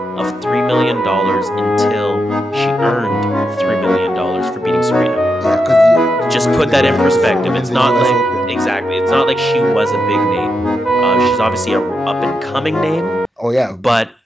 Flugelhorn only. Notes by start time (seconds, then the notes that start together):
Already playing: B4
0.43 G#4
0.71 A#4
0.91 B4 C#5
1.42 G#4 A#4
2.51 G#4
2.78 A#4
3.02 B4
3.30 C#5
3.56 C#5
3.84 A#4
4.08 F#4
4.62 A4
4.92 C#5
5.17 D#5
5.44 E5
5.68 E5
5.97 B4
6.20 G#4
6.71 G#4
6.98 A#4
7.74 B4
8.57 F#4
8.69 G#4
8.82 A#4
9.34 A#4
9.85 B4
10.36 F#4
10.63 G#4
10.74 A#4
10.85 B4
11.37 B4
11.65 A#4
11.89 G#4
12.73 F#4
12.84 G#4
12.95 A#4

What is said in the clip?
of $3 million until she earned $3 million for beating Serena. Yeah, because you Just put that in Grand- perspective. It's not US like Open. exactly. It's not like she was a big name. Uh, she's obviously a up and coming name, Oh yeah, but